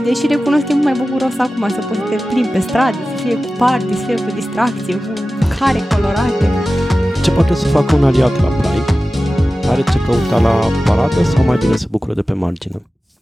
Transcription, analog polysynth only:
0.00 1.42 F#3 medium
0.00 1.42 A#3 medium
0.00 1.42 C#4 medium
0.00 1.42 A#4 medium
1.45 3.40 F#3 medium
1.45 3.40 C#4 medium
1.45 3.40 D#4 medium
1.45 3.40 A#4 medium
3.43 5.39 C#3 medium
3.43 5.39 F#3 medium
3.43 5.39 G#3 medium
3.43 5.39 C#4 medium
3.43 5.39 G#4 medium
5.66 5.83 F#3 loud
5.66 5.83 C#4 medium
5.66 5.83 G#4 medium
5.66 5.83 A#4 medium
5.66 5.83 F#5 loud
6.16 6.63 F#3 medium
6.16 6.63 C#4 medium
6.16 6.63 G#4 medium
6.16 6.63 A#4 medium
6.16 6.63 F#5 loud
6.66 6.82 F#3 medium
6.66 6.82 C#4 medium
6.66 6.82 G#4 medium
6.66 6.82 A#4 medium
6.66 6.82 A#5 medium
7.15 7.62 C#3 medium
7.15 7.62 G#3 medium
7.15 7.62 C#4 medium
7.15 7.62 F4 medium
7.15 7.62 C#5 medium
7.65 7.81 C#3 loud
7.65 7.81 G#3 medium
7.65 7.81 C#4 medium
7.65 7.81 F4 medium
7.65 7.81 C#5 loud
8.14 8.61 C#3 medium
8.14 8.61 G#3 medium
8.14 8.61 C#4 medium
8.14 8.61 F4 medium
8.14 8.61 C#5 medium
8.64 8.80 C#3 medium
8.64 8.80 G#3 medium
8.64 8.80 C#4 medium
8.64 8.80 F4 medium
8.64 8.80 F5 medium
9.14 9.60 F#3 medium
9.14 9.60 C#4 medium
9.14 9.60 G#4 medium
9.14 9.60 A#4 medium
9.14 9.60 F#5 medium
9.63 9.79 F#3 medium
9.63 9.79 C#4 medium
9.63 9.79 G#4 medium
9.63 9.79 A#4 medium
9.63 9.79 F#5 loud
10.13 10.59 F#3 medium
10.13 10.59 C#4 medium
10.13 10.59 G#4 medium
10.13 10.59 A#4 medium
10.13 10.59 F#5 medium
10.62 10.78 F#3 medium
10.62 10.78 C#4 medium
10.62 10.78 G#4 medium
10.62 10.78 A#4 medium
10.62 10.78 A#5 medium
11.12 11.58 A2 medium
11.12 11.58 E3 medium
11.12 11.58 A3 medium
11.12 11.58 C#4 medium
11.12 11.59 A4 medium
11.61 11.78 A2 medium
11.61 11.78 E3 medium
11.61 11.78 A3 medium
11.61 11.78 C#4 medium
11.61 11.78 A4 loud

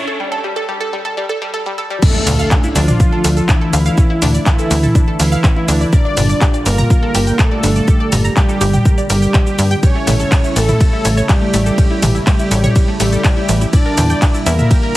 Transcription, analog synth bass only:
2.27 2.44 D2 loud
2.76 2.93 D2 loud
3.24 3.41 D2 medium
3.73 3.90 D2 medium
4.22 4.39 D2 loud
4.71 4.88 D2 loud
5.20 5.37 D2 medium
5.68 5.85 D2 medium
6.17 6.34 G1 loud
6.66 6.83 G1 loud
7.15 7.32 G1 medium
7.64 7.80 G1 medium
8.12 8.29 G1 loud
8.61 8.78 G1 loud
9.10 9.27 G1 medium
9.59 9.76 G2 medium
10.07 10.24 A1 loud
10.56 10.73 A1 loud
11.05 11.22 A1 medium
11.54 11.71 A1 medium
12.03 12.19 A1 loud
12.51 12.68 A1 loud
13.00 13.17 A1 medium
13.49 13.66 A1 medium
13.98 14.15 E2 loud
14.46 14.63 E2 loud

